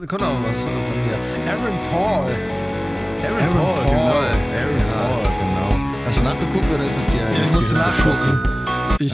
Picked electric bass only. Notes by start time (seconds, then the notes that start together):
0.21 B1
0.44 B1
0.67 B1
0.90 B1
1.13 B1
1.36 D#2
1.59 B1
1.82 E1
2.04 F#1
2.28 F#1
2.51 F#1
2.74 F#1
2.96 F#1
3.19 F#1
3.43 F#1
3.65 F#2
3.88 E1
4.12 E1
4.34 E1
4.57 E1
4.79 E1
5.02 G#1
5.25 E1
5.49 C2
5.71 C#2
5.94 C#2
6.17 C#2
6.40 C#2
6.63 C#2
6.86 C#2
7.08 C#2
7.32 C#3
7.54 B1
7.77 B1
8.00 B1
8.22 B1
8.45 B1
8.69 B1
8.91 B1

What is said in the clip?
kommt noch was äh, von mir. Aaron Paul. Aaron, Aaron Paul, Paul. genau. Aaron Ja. Paul, genau. Hast du nachgeguckt oder ist es dir Ja, ich musste Gehirn nachgucken. geschossen? Ich,